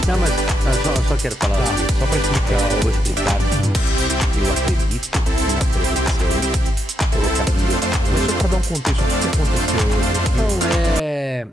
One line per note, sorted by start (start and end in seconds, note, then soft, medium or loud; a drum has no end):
0.03 0.35 G1 loud
0.03 0.35 D4 medium
0.03 0.35 G4 medium
0.03 0.35 B4 loud
0.03 kick loud
0.03 closed hi-hat loud
0.03 ride medium
0.03 shaker soft
0.14 closed hi-hat soft
0.26 open hi-hat loud
0.26 shaker medium
0.38 0.82 G1 loud
0.38 0.81 D4 loud
0.38 0.81 G4 medium
0.38 0.81 B4 loud
0.38 closed hi-hat soft
0.38 shaker medium
0.49 kick loud
0.49 clap loud
0.49 closed hi-hat medium
0.49 ride medium
0.49 shaker soft
0.61 closed hi-hat soft
0.73 open hi-hat medium
0.73 shaker medium
0.84 1.08 G1 loud
0.84 1.10 D4 medium
0.84 1.10 G4 medium
0.84 1.10 B4 medium
0.84 closed hi-hat soft
0.84 shaker soft
0.96 kick loud
0.96 closed hi-hat loud
0.96 ride medium
0.96 shaker soft
1.07 closed hi-hat soft
1.19 open hi-hat loud
1.19 shaker medium
1.31 closed hi-hat soft
1.31 shaker medium
1.42 kick loud
1.42 clap loud
1.42 closed hi-hat loud
1.42 ride medium
1.42 shaker soft
1.54 1.86 G1 loud
1.54 1.86 D4 loud
1.54 1.86 G4 medium
1.54 1.86 D5 loud
1.54 closed hi-hat soft
1.66 open hi-hat medium
1.66 shaker medium
1.77 closed hi-hat soft
1.77 shaker soft
1.89 2.21 G1 loud
1.89 2.21 D4 medium
1.89 2.21 B4 loud
1.89 kick loud
1.89 closed hi-hat loud
1.89 ride medium
1.89 shaker soft
2.00 closed hi-hat soft
2.12 open hi-hat loud
2.12 shaker medium
2.24 2.68 G1 loud
2.24 2.67 D4 loud
2.24 2.67 G4 medium
2.24 2.67 B4 loud
2.24 closed hi-hat soft
2.24 shaker soft
2.35 kick loud
2.35 clap loud
2.35 closed hi-hat loud
2.35 ride medium
2.35 shaker soft
2.47 clap soft
2.47 closed hi-hat soft
2.58 open hi-hat medium
2.58 shaker medium
2.70 3.14 G1 loud
2.70 2.96 D4 medium
2.70 2.96 G4 medium
2.70 2.96 B4 medium
2.70 closed hi-hat soft
2.70 shaker soft
2.82 kick loud
2.82 closed hi-hat loud
2.82 ride medium
2.82 shaker soft
2.93 closed hi-hat soft
3.05 open hi-hat loud
3.05 shaker medium
3.17 3.38 G1 medium
3.17 3.33 D4 medium
3.17 3.33 G4 medium
3.17 3.33 E5 medium
3.17 closed hi-hat soft
3.17 shaker soft
3.28 kick loud
3.28 clap loud
3.28 closed hi-hat loud
3.28 high tom medium
3.28 ride medium
3.28 shaker soft
3.40 3.73 G2 loud
3.40 3.56 D4 loud
3.40 3.56 G4 medium
3.40 3.56 D5 loud
3.40 closed hi-hat soft
3.40 high tom medium
3.52 open hi-hat medium
3.52 mid tom medium
3.52 shaker medium
3.63 closed hi-hat soft
3.63 mid tom medium
3.63 shaker soft
3.75 4.07 C2 loud
3.75 4.07 C4 medium
3.75 4.07 E4 medium
3.75 4.07 G4 loud
3.75 kick loud
3.75 closed hi-hat medium
3.75 crash loud
3.75 ride medium
3.75 shaker medium
3.87 closed hi-hat soft
3.87 shaker soft
3.98 open hi-hat loud
4.10 4.54 C2 loud
4.10 4.53 C4 medium
4.10 4.53 E4 medium
4.10 4.54 G4 loud
4.10 closed hi-hat medium
4.10 shaker medium
4.21 kick loud
4.21 clap loud
4.21 closed hi-hat medium
4.21 ride medium
4.21 shaker medium
4.33 closed hi-hat soft
4.33 shaker soft
4.45 open hi-hat loud
4.56 4.80 C2 loud
4.56 4.82 C4 medium
4.56 4.83 E4 medium
4.56 4.83 G4 medium
4.56 closed hi-hat medium
4.56 shaker medium
4.68 kick loud
4.68 closed hi-hat medium
4.68 ride medium
4.68 shaker medium
4.79 closed hi-hat soft
4.79 shaker soft
4.91 open hi-hat loud
5.03 closed hi-hat medium
5.03 shaker medium
5.14 kick loud
5.14 clap loud
5.14 closed hi-hat medium
5.14 ride medium
5.14 shaker medium
5.26 5.59 C2 loud
5.26 5.58 C4 loud
5.26 5.58 E4 loud
5.26 5.58 A4 loud
5.26 closed hi-hat soft
5.26 shaker soft
5.38 open hi-hat loud
5.49 closed hi-hat medium
5.49 shaker medium
5.61 5.94 C2 loud
5.61 5.93 C4 medium
5.61 5.93 G4 loud
5.61 kick loud
5.61 closed hi-hat medium
5.61 ride medium
5.61 shaker medium
5.73 closed hi-hat soft
5.73 shaker soft
5.84 open hi-hat loud
5.96 6.40 C2 loud
5.96 6.39 C4 loud
5.96 6.39 E4 medium
5.96 6.39 G4 loud
5.96 closed hi-hat medium
5.96 shaker medium
6.07 kick loud
6.07 clap loud
6.07 closed hi-hat medium
6.07 ride medium
6.07 shaker medium
6.19 clap soft
6.19 closed hi-hat soft
6.19 shaker soft
6.31 open hi-hat loud
6.42 6.66 C2 loud
6.42 6.68 C4 medium
6.42 6.68 E4 medium
6.42 6.68 G4 medium
6.42 closed hi-hat medium
6.42 shaker medium
6.54 kick loud
6.54 closed hi-hat medium
6.54 ride medium
6.54 shaker medium
6.66 closed hi-hat soft
6.66 shaker soft
6.77 open hi-hat loud
6.89 closed hi-hat medium
6.89 shaker medium
7.00 kick loud
7.00 clap loud
7.00 closed hi-hat medium
7.00 ride medium
7.00 shaker medium
7.12 7.45 C2 loud
7.12 7.44 C4 loud
7.12 7.44 E4 medium
7.12 7.44 A4 loud
7.12 closed hi-hat soft
7.12 shaker soft
7.24 open hi-hat loud
7.35 closed hi-hat medium
7.35 shaker medium
7.47 7.80 F2 loud
7.47 7.79 A3 medium
7.47 7.79 C4 medium
7.47 7.79 D4 medium
7.47 7.79 C5 loud
7.47 kick loud
7.47 closed hi-hat medium
7.47 ride medium
7.47 shaker medium
7.59 closed hi-hat soft
7.59 shaker soft
7.70 open hi-hat loud
7.82 8.26 F2 loud
7.82 8.26 A3 loud
7.82 8.26 C4 medium
7.82 8.26 D4 medium
7.82 8.26 F4 medium
7.82 8.26 C5 loud
7.82 closed hi-hat medium
7.82 shaker medium
7.93 kick loud
7.93 clap loud
7.93 closed hi-hat medium
7.93 ride medium
7.93 shaker medium
8.05 closed hi-hat soft
8.05 shaker soft
8.17 open hi-hat loud
8.28 8.52 F2 medium
8.28 8.55 A3 medium
8.28 8.55 C4 medium
8.28 8.55 D4 medium
8.28 8.55 F4 medium
8.28 8.55 C5 loud
8.28 closed hi-hat medium
8.28 shaker medium
8.40 kick loud
8.40 closed hi-hat medium
8.40 ride medium
8.40 shaker medium
8.52 closed hi-hat soft
8.52 shaker soft
8.63 open hi-hat loud
8.75 closed hi-hat medium
8.75 shaker medium
8.86 kick loud
8.86 clap loud
8.86 closed hi-hat medium
8.86 ride medium
8.86 shaker medium
8.98 9.31 F2 loud
8.98 9.30 A3 loud
8.98 9.30 C4 medium
8.98 9.30 D4 medium
8.98 9.30 F4 medium
8.98 9.30 D5 loud
8.98 closed hi-hat soft
8.98 shaker soft
9.10 open hi-hat loud
9.21 closed hi-hat medium
9.21 shaker medium
9.33 9.66 F2 loud
9.33 9.65 A3 medium
9.33 9.65 C4 medium
9.33 9.65 F4 medium
9.33 9.65 C5 loud
9.33 kick loud
9.33 closed hi-hat medium
9.33 ride medium
9.33 shaker medium
9.45 closed hi-hat soft
9.45 shaker soft
9.56 open hi-hat loud
9.68 10.12 F2 loud
9.68 10.12 A3 loud
9.68 10.12 C4 medium
9.68 10.12 D4 medium
9.68 10.12 F4 medium
9.68 10.12 C5 loud
9.68 closed hi-hat medium
9.68 shaker medium
9.79 kick loud
9.79 clap loud
9.79 closed hi-hat medium
9.79 ride medium
9.79 shaker medium
9.91 clap soft
9.91 closed hi-hat soft
9.91 shaker soft
10.03 open hi-hat loud
10.14 10.59 F2 loud
10.14 10.41 A3 medium
10.14 10.41 C4 medium
10.14 10.41 D4 medium
10.14 10.41 F4 medium
10.14 10.41 C5 medium
10.14 closed hi-hat soft
10.14 shaker medium
10.26 kick loud
10.26 closed hi-hat medium
10.26 ride medium
10.26 shaker medium
10.38 closed hi-hat soft
10.38 shaker soft
10.49 open hi-hat loud
10.61 10.82 F2 medium
10.61 10.77 A3 medium
10.61 10.77 C4 medium
10.61 10.77 D4 medium
10.61 10.77 F4 medium
10.61 10.77 F5 loud
10.61 closed hi-hat medium
10.61 shaker medium
10.72 kick loud
10.72 clap loud
10.72 closed hi-hat medium
10.72 ride medium
10.72 shaker medium
10.84 11.00 F2 loud
10.84 11.00 A3 loud
10.84 11.00 C4 medium
10.84 11.00 D4 medium
10.84 11.00 F4 medium
10.84 11.00 D5 loud
10.84 closed hi-hat soft
10.84 shaker soft
10.96 open hi-hat loud